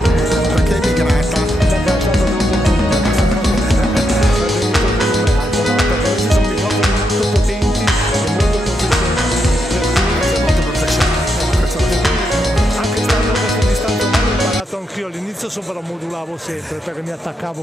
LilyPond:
<<
  \new Staff \with { instrumentName = "String machine" } { \time 4/4 \key aes \dorian \tempo 4 = 115 << { <aes' ees''>1 | <cis'' fis''>1 | <aes' ces'' ees''>1~ | <aes' ces'' ees''>1 |
<f'' bes''>1~ | <f'' bes''>1 | <aes' ces'' ees''>1 | } \\ { ees'1~ | ees'1 | aes1~ | aes1 |
ees'1~ | ees'1 | aes1 | } >> }
  \new Staff \with { instrumentName = "Analog polysynth" } { \time 4/4 \key aes \dorian <ces' ees' aes' ees''>8. <ces' ees' aes' ees''>8 r8 <ces' ees' aes' ees''>16 r8 <ces' ees' aes' ees''>8. <ces' ees' aes' f''>16 r8 | <b dis' fis' cis''>8. <b dis' fis' cis''>8 r8 <b dis' fis' cis''>16 r8 <b dis' fis' cis''>8. <b dis' fis' dis''>16 r8 | <ces' ees' aes' ees''>8. <ces' ees' aes' ees''>8 r8 <ces' ees' aes' ees''>16 r8 <ces' ees' aes' ees''>8. <ces' ees' aes' f''>16 r8 | <ces' ees' aes' ees''>8. <ces' ees' aes' ees''>8 r8 <ces' ees' aes' ees''>16 r8 <ces' ees' aes' ees''>8. <ces' ees' aes' f''>16 r8 |
<bes f' ges' ees''>8. <bes f' ges' ees''>8 r8 <bes f' ges' ees''>16 r8 <bes f' ges' ees''>8. <bes f' ges' f''>16 r8 | <bes f' ges' ees''>8. <bes f' ges' ees''>8 r8 <bes f' ges' ees''>16 r8 <bes f' ges' ees''>8. <bes f' ges' f''>16 r8 | <ces' ees' aes' ees''>8. <ces' ees' aes' ees''>8 r8 <ces' ees' aes' ees''>16 r8 <ces' ees' aes' ees''>8. <ces' ees' aes' f''>16 r8 | }
  \new Staff \with { instrumentName = "Electric grand piano" } { \time 4/4 \key aes \dorian <bes bes'>8 <bes bes'>4 <ces' ces''>4. <ees' ees''>8 <des' des''>8~ | <des' des''>4 <dis' dis''>8 <cis' cis''>2 <cis' cis''>8 | <aes aes'>4 <bes bes'>8 <ces' ces''>4~ <ces' ces''>16 <ces' ces''>8. <des' des''>8 | <ees' ees''>4 r2 r8 <des' des''>8 |
<aes aes'>4 <bes bes'>8 <ces' ces''>4~ <ces' ces''>16 <ces' ces''>8. <des' des''>8 | <ees' ees''>4 r2 r8 <des' des''>8 | <aes aes'>4 <bes bes'>8 <ces' ces''>4~ <ces' ces''>16 <ces' ces''>8. <des' des''>8 | }
  \new Staff \with { instrumentName = "Fingered electric bass" } { \clef bass \time 4/4 \key aes \dorian ees,16 r16 bes,,16 bes,,16 ees,8 bes,,16 bes,,16 ees,16 r16 bes,,16 bes,,16 ees,8 bes,,16 bes,,16 | dis,16 r16 bes,,16 bes,,16 dis,8 bes,,16 bes,,16 dis,16 r16 bes,,16 bes,,16 dis,16 r16 bes,,16 bes,,16 | aes,,16 r16 aes,16 aes,16 aes,,8 aes,16 aes,16 aes,,16 r16 aes,16 aes,16 aes,,8 aes,16 aes,16 | aes,,16 r16 aes,16 aes,16 aes,,8 aes,16 aes,16 aes,,16 r16 aes,16 aes,16 aes,,8 aes,16 aes,16 |
ees,16 r16 bes,,16 bes,,16 ees,8 bes,,16 bes,,16 ees,16 r16 bes,,16 bes,,16 ees,8 bes,,16 bes,,16 | ees,16 r16 bes,,16 bes,,16 ees,8 bes,,16 bes,,16 ees,16 r16 bes,,16 bes,,16 ees,16 r16 bes,,16 bes,,16 | aes,,16 r16 aes,16 aes,16 aes,,8 aes,16 aes,16 aes,,16 r16 aes,16 aes,16 aes,,8 aes,16 aes,16 | }
  \new DrumStaff \with { instrumentName = "Drums" } \drummode { \time 4/4 <hh bd tamb toml>16 <hh tamb>16 <hh tamb toml>16 <hh tamb>16 <hh bd tamb toml>16 tamb16 <hh tamb toml>16 <hh tamb>16 <hh bd tamb toml>16 <hh tamb>16 <hh tamb toml>16 <hh tamb>16 <hh bd tamb toml>16 tamb16 <hh tamb toml>16 <hh tamb>16 | <hh bd tamb toml>16 <hh tamb toml>16 <hh tamb toml>16 <hh tamb toml>16 <hh bd tamb toml>16 <tamb toml>16 <hh tamb toml>16 <hh tamb toml>16 <hh bd tamb toml>16 <hh tamb toml>16 <hh bd tamb toml>16 <hh tamb toml>16 <hh bd tamb toml>16 <tamb toml>16 <hh tamb toml>16 <hh tamb toml>16 | <cymc hh bd tamb>16 <hh tamb>16 hho16 <hh tamb>16 <hc hh bd tamb>16 <hh tamb>16 <hc hho>16 <hh tamb>16 <hh bd tamb>16 tamb16 hho16 <hh tamb>16 <hc hh bd tamb>16 tamb16 hho16 <hh tamb>16 | <hh bd tamb>16 <hh tamb>16 hho16 <hc hh tamb>16 <hc hh bd tamb>16 <hh tamb>16 hho16 <hh tamb>16 <hh bd tamb>16 tamb16 <hho bd>16 <hh tamb>16 <hc hh bd tamb>16 tamb16 hho16 <hh tamb>16 |
<hh bd tamb>16 <hh tamb>16 hho16 <hh tamb>16 <hc hh bd tamb>16 <hh tamb>16 <hc hho>16 <hh tamb>16 <hh bd tamb>16 tamb16 hho16 <hh tamb>16 <hc hh bd tamb>16 tamb16 hho16 <hh tamb>16 | <hh bd tamb>16 <hh tamb>16 hho16 <hc hh tamb>16 <hc hh bd tamb>16 <hh tamb>16 hho16 <hh tamb>16 <hh bd tamb>16 tamb16 <hho bd>16 <hh tamb>16 <hc hh bd tamb>16 tamb16 hho16 <hh tamb>16 | <hh bd tamb>16 <hh tamb>16 hho16 <hh tamb>16 <hc hh bd tamb>16 <hh tamb>16 <hc hho>16 <hh tamb>16 <hh bd tamb>16 tamb16 hho16 <hh tamb>16 <hc hh bd tamb>16 tamb16 hho16 <hh tamb>16 | }
>>